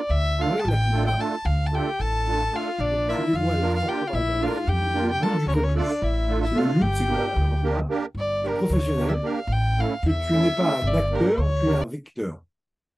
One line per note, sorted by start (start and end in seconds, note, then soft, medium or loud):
0.00 0.12 D5 medium
0.09 0.43 D2 loud
0.09 0.42 E5 loud
0.38 0.55 A3 medium
0.38 0.55 D4 medium
0.38 0.56 F4 medium
0.38 0.56 A4 medium
0.38 0.61 F5 loud
0.59 0.69 A5 medium
0.65 1.13 A1 loud
0.65 1.06 G5 loud
0.91 1.08 A3 medium
0.91 1.09 D4 medium
0.91 1.09 F4 medium
0.91 1.09 A4 medium
1.07 1.22 G5 loud
1.17 1.34 A3 medium
1.17 1.35 D4 medium
1.17 1.35 F4 medium
1.17 1.35 A4 medium
1.17 1.47 A5 loud
1.45 1.78 D2 loud
1.45 1.68 F5 loud
1.66 1.76 A5 medium
1.71 1.89 A3 medium
1.71 1.89 D4 medium
1.71 1.90 F4 medium
1.71 2.02 G4 medium
1.71 1.90 A4 medium
1.71 2.02 G5 medium
1.99 2.47 A1 medium
1.99 2.56 A4 medium
1.99 2.57 A5 loud
2.27 2.43 A3 medium
2.27 2.44 D4 medium
2.27 2.44 F4 medium
2.27 2.44 A4 medium
2.52 2.69 A3 medium
2.52 2.69 D4 medium
2.52 2.69 F4 medium
2.52 2.81 F4 medium
2.52 2.70 A4 medium
2.52 2.82 F5 medium
2.79 3.12 A#1 loud
2.79 3.10 D4 medium
2.79 3.11 D5 loud
3.07 3.24 A#3 medium
3.07 3.24 D4 medium
3.07 3.36 E4 medium
3.07 3.24 F4 medium
3.07 3.25 A#4 medium
3.07 3.37 E5 medium
3.33 3.81 F2 loud
3.33 3.74 F4 medium
3.33 3.75 F5 loud
3.60 3.77 A#3 medium
3.60 3.78 D4 medium
3.60 3.78 F4 medium
3.60 3.78 A#4 medium
3.75 3.89 F4 medium
3.75 3.90 F5 loud
3.86 4.03 A#3 medium
3.86 4.03 D4 medium
3.86 4.03 F4 medium
3.86 4.09 G4 medium
3.86 4.03 A#4 medium
3.86 4.09 G5 medium
4.07 4.15 F4 medium
4.07 4.16 F5 medium
4.13 4.46 A#1 loud
4.13 4.43 E4 loud
4.13 4.44 E5 loud
4.40 4.57 A#3 medium
4.40 4.58 D4 medium
4.40 4.58 F4 medium
4.40 4.70 F4 medium
4.40 4.59 A#4 medium
4.40 4.70 F5 medium
4.67 5.15 F2 loud
4.67 5.08 G4 medium
4.67 5.09 G5 loud
4.93 5.10 A#3 medium
4.93 5.11 D4 medium
4.93 5.11 F4 medium
4.93 5.11 A#4 medium
5.09 5.22 G4 medium
5.09 5.24 G5 loud
5.20 5.37 A#3 medium
5.20 5.37 D4 medium
5.20 5.37 F4 medium
5.20 5.47 A4 loud
5.20 5.38 A#4 medium
5.20 5.47 A5 medium
5.46 5.79 D2 loud
5.46 5.55 C#4 medium
5.46 5.57 C#5 loud
5.54 5.64 A#3 medium
5.54 5.65 A#4 medium
5.63 5.76 C#4 medium
5.63 5.77 C#5 loud
5.74 5.91 A3 medium
5.74 5.92 D4 medium
5.74 6.04 D4 medium
5.74 5.92 F4 medium
5.74 5.92 A4 medium
5.74 6.05 D5 medium
6.02 6.49 A1 loud
6.02 6.43 E4 medium
6.02 6.42 E5 medium
6.27 6.45 A3 medium
6.27 6.45 D4 medium
6.27 6.45 F4 medium
6.27 6.46 A4 medium
6.43 6.57 E4 medium
6.43 6.59 E5 medium
6.54 6.71 A3 medium
6.54 6.71 D4 medium
6.54 6.71 F4 medium
6.54 6.83 F4 medium
6.54 6.71 A4 medium
6.58 6.83 F5 medium
6.81 7.14 G1 loud
6.81 7.64 G4 medium
6.81 7.64 G5 medium
7.08 7.25 A#3 medium
7.08 7.26 D4 medium
7.08 7.26 G4 medium
7.08 7.27 A#4 medium
7.36 7.83 D2 loud
7.63 7.79 A#3 medium
7.63 7.80 D4 medium
7.63 7.80 G4 medium
7.63 7.80 A#4 medium
7.89 8.05 A#3 medium
7.89 8.05 D4 medium
7.89 8.06 G4 medium
7.89 8.06 A#4 loud
8.15 8.48 G1 medium
8.15 8.49 D5 medium
8.43 8.60 A#3 medium
8.43 8.60 D4 medium
8.43 8.60 G4 medium
8.43 8.61 A#4 medium
8.48 8.74 A#4 medium
8.70 9.17 D2 loud
8.70 9.10 C#5 medium
8.96 9.13 A#3 medium
8.96 9.13 D4 medium
8.96 9.14 G4 medium
8.96 9.14 A#4 medium
9.09 9.16 E5 medium
9.14 9.28 D5 medium
9.22 9.39 A#3 medium
9.22 9.39 D4 medium
9.22 9.40 G4 medium
9.22 9.40 A#4 medium
9.27 9.54 F5 medium
9.47 9.81 A1 loud
9.52 9.82 G5 loud
9.77 9.94 A3 medium
9.77 9.94 C#4 medium
9.77 9.94 E4 medium
9.77 9.95 A4 medium
9.77 10.05 F5 medium
10.03 10.50 E2 loud
10.08 10.88 E5 loud
10.31 10.47 A3 medium
10.31 10.47 C#4 medium
10.31 10.48 E4 medium
10.31 10.48 A4 medium
10.57 10.73 A3 medium
10.57 10.73 C#4 medium
10.57 10.74 E4 medium
10.57 10.74 A4 medium
10.82 11.15 G1 loud
10.87 11.17 D5 loud
11.11 11.28 A#3 medium
11.11 11.28 D4 medium
11.11 11.28 G4 medium
11.11 11.28 A#4 medium
11.15 11.42 A#4 medium
11.38 11.84 D2 loud
11.38 11.83 C#5 loud
11.65 11.81 A#3 medium
11.65 11.82 D4 medium
11.65 11.82 G4 medium
11.65 11.82 A#4 medium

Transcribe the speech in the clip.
Tu enlèves la clipa, donc tu dévoiles la chokma, le, bout du prépuce, c'est le yud, c'est comme la, la Tu es professionnel, tu, n'es pas un acteur, tu es un vecteur.